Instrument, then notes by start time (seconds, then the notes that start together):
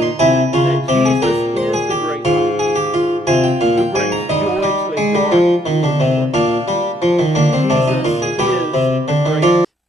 harpsichord
0.02 C6
0.19 C3 E4 G#5
0.53 C#3 F4
0.88 C3 G4
1.05 G#4
1.22 A#2 A#4 G5
1.57 C5
1.73 G#4
1.90 G4
2.25 G#2 F4 F5
2.59 G#4
2.76 G4
2.94 F4
3.27 C3 F4 G#5
3.44 G5
3.61 A#2 F5
3.78 G5
3.95 G#2 G#5
4.12 A#5
4.29 G2 D#4 D#5
4.63 G3
4.97 G#3
5.15 G3
5.32 F3
5.66 D#3
5.83 D3
6.00 C3
6.34 A#2 D4 F5
6.68 G3
7.02 F3
7.19 D#3
7.35 D3 A#3
7.53 C4
7.70 C3 D4
7.87 D#4
8.04 A#2 F4
8.22 G#4
8.39 B2 G4 G5
8.74 C3
9.08 D3
9.26 D#3
9.42 F3 F4 D5